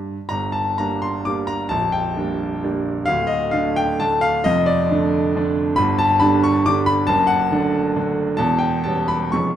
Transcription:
Already playing: G2
0.29 G1 G2 A#5
0.52 A5
0.78 G3 A#3 D4 A#5
1.02 C6
1.25 G3 A#3 D4 D6
1.47 A#5
1.69 A#0 A#1 A5
1.92 G5
2.16 G3 A#3 D4
2.63 G3 A#3 D4
3.06 D1 D2 F5
3.27 D#5
3.51 D3 A3 D4 F5
3.76 G5
4.00 D3 A3 D4 A5
4.21 F5
4.44 F1 F2 D#5
4.66 D5
4.91 D3 A3 D4
5.36 D3 A3 D4
5.76 G1 G2 B5
5.99 A5
6.20 D3 G3 D4 B5
6.44 C#6
6.66 D3 G3 D4 D6
6.86 B5
7.07 F#1 F#2 A5
7.27 F#5
7.51 D3 A3 D4
7.96 D3 A3 D4
8.37 E1 E2 A5
8.59 G5
8.84 G3 B3 C#4 A5
9.08 B5
9.32 F1 F2 G#3 B3 C#4 C#6

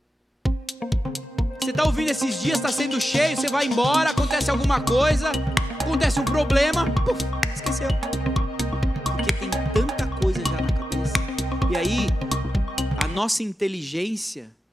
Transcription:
0.45 C4 C5, kick
0.69 closed hi-hat
0.82 A#3 A#4
0.92 kick
1.05 C4 G5, high tom
1.15 D#5, closed hi-hat
1.39 A#3, kick
1.62 C4, closed hi-hat, claves
1.75 high tom
1.85 kick
1.98 A#3
2.08 closed hi-hat
2.21 C4
2.31 shekere
2.45 high tom, shekere
2.55 A#3, closed hi-hat
2.67 shekere
2.78 C4, shekere
2.91 claves, shekere
3.01 closed hi-hat
3.14 A#3, high tom, shekere
3.24 shekere
3.38 C4, shekere
3.48 closed hi-hat
3.61 shekere
3.71 A#3, shekere
3.84 high tom, shekere
3.94 C4, closed hi-hat
4.08 shekere
4.18 C4 D#5, kick, crash, high woodblock
4.31 closed hi-hat, cowbell
4.41 C2, closed hi-hat
4.54 A#3, high woodblock
4.64 kick
4.77 C4, high tom
4.87 C2, closed hi-hat, high woodblock
5.00 C2
5.11 A#3, kick
5.24 high woodblock
5.34 C2 C4, closed hi-hat, claves
5.47 high tom
5.57 finger snap, kick, high woodblock
5.70 A#3
5.80 C2, closed hi-hat, cowbell
5.93 C4, high woodblock
6.04 kick
6.17 closed hi-hat, high tom, cowbell
6.27 C2 A#3, closed hi-hat, high woodblock
6.50 C4, kick
6.63 claves, high woodblock
6.73 C2, closed hi-hat
6.86 C2 A#3, high tom
6.97 kick, high woodblock
7.10 C4
7.20 C2, closed hi-hat
7.33 high woodblock
7.43 A#3, finger snap, kick
7.56 high tom
7.66 C2 C4, closed hi-hat, high woodblock
7.90 kick, claves
8.03 A#3, closed hi-hat, cowbell, high woodblock
8.13 C2, closed hi-hat
8.26 C4, high tom
8.36 kick, high woodblock
8.59 C2 A#3, closed hi-hat
8.73 C2, high woodblock
8.83 C4, kick
8.96 high tom
9.06 C2, closed hi-hat, high woodblock
9.19 A#3, claves
9.29 finger snap, kick
9.42 C4, high woodblock
9.52 C2, closed hi-hat, cowbell
9.66 high tom
9.76 A#3, kick, high woodblock
9.89 closed hi-hat, cowbell
9.99 C2 C4, kick, closed hi-hat
10.12 high woodblock
10.22 kick
10.35 A#3, high tom
10.45 C2, closed hi-hat, claves, high woodblock
10.59 C2 C4
10.69 kick
10.82 high woodblock
10.92 C2 C4, closed hi-hat
11.05 high tom
11.15 C4, finger snap, kick, high woodblock
11.28 C4
11.38 C2, closed hi-hat
11.52 C4, high woodblock
11.62 C4, kick, high woodblock
11.75 closed hi-hat, cowbell
11.85 C2, closed hi-hat
11.98 G3, high woodblock
12.08 kick
12.21 C4, high tom
12.31 C2, closed hi-hat, high woodblock
12.45 C2
12.55 G3, kick
12.68 high woodblock
12.78 C2 C4, closed hi-hat, claves
12.91 high tom
13.01 finger snap, kick, high woodblock
13.14 G3

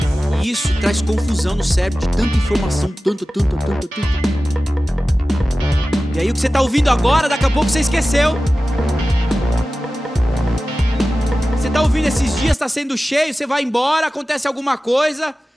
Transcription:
0.01 D2, kick, closed hi-hat, crash
0.23 closed hi-hat
0.33 cross-stick
0.44 closed hi-hat
0.54 D4 A4 D5
0.65 D2 D4 A4 D5, kick, closed hi-hat
0.86 snare, closed hi-hat
1.07 closed hi-hat
1.12 closed hi-hat
1.18 cross-stick
1.28 D2, closed hi-hat
1.39 cross-stick
1.49 F1, closed hi-hat
1.60 cross-stick
1.71 kick, closed hi-hat
1.81 D2
1.92 closed hi-hat
2.02 F1, cross-stick
2.13 closed hi-hat
2.23 D2 D4 A4 D5
2.34 D4 A4 D5, kick, closed hi-hat
2.55 snare, closed hi-hat
2.66 D2
2.76 closed hi-hat
2.81 closed hi-hat
2.97 closed hi-hat
3.08 cross-stick
3.18 closed hi-hat
3.29 cross-stick
3.39 D2, kick, closed hi-hat
3.61 closed hi-hat
3.71 cross-stick
3.82 closed hi-hat
3.92 D4 A4 D5
4.03 D2 D4 A4 D5, kick, closed hi-hat
4.24 snare, closed hi-hat
4.45 closed hi-hat
4.50 closed hi-hat
4.56 cross-stick
4.66 D2, closed hi-hat
4.77 cross-stick
4.87 F1, closed hi-hat
4.98 cross-stick
5.08 kick, closed hi-hat
5.19 D2
5.30 snare, closed hi-hat
5.40 F1, kick, cross-stick
5.51 closed hi-hat
5.61 D2 D4 A4 D5
5.72 D4 A4 D5, kick, closed hi-hat
5.83 D2
5.93 snare, closed hi-hat
6.14 closed hi-hat
6.19 closed hi-hat
6.35 closed hi-hat
6.46 cross-stick
6.56 closed hi-hat
6.67 cross-stick
6.78 A#1 D3 A#3 C4, kick, closed hi-hat
6.99 closed hi-hat
7.09 cross-stick
7.20 closed hi-hat
7.30 A#3 F4 A#4
7.41 A#1 A#3 F4 A#4, kick, closed hi-hat
7.62 snare, closed hi-hat
7.83 closed hi-hat
7.88 closed hi-hat
7.94 cross-stick
8.04 A#1, closed hi-hat
8.15 cross-stick
8.25 D2, closed hi-hat
8.36 cross-stick
8.47 kick, closed hi-hat
8.57 A#1
8.68 closed hi-hat
8.78 D2, cross-stick
8.89 closed hi-hat
8.99 A#1 A#3 F4 A#4
9.10 A#3 F4 A#4, kick, closed hi-hat
9.31 snare, closed hi-hat
9.42 A#1
9.52 closed hi-hat
9.58 closed hi-hat
9.73 closed hi-hat
9.84 cross-stick
9.94 closed hi-hat
10.05 cross-stick
10.16 A#1 A3, kick, closed hi-hat
10.37 closed hi-hat
10.47 cross-stick
10.58 closed hi-hat
10.68 A#3 F4 A#4
10.79 A#1 A#3 F4 A#4, kick, closed hi-hat
11.00 snare, closed hi-hat
11.21 closed hi-hat
11.27 closed hi-hat
11.32 cross-stick
11.42 A#1, closed hi-hat
11.53 cross-stick
11.63 D2, closed hi-hat
11.74 cross-stick
11.85 kick, closed hi-hat
11.95 A#1
12.06 snare, closed hi-hat
12.16 D2, kick, cross-stick, closed hi-hat
12.27 closed hi-hat
12.37 A#1 A#3 F4 A#4
12.48 A#3 F4 A#4, kick, closed hi-hat

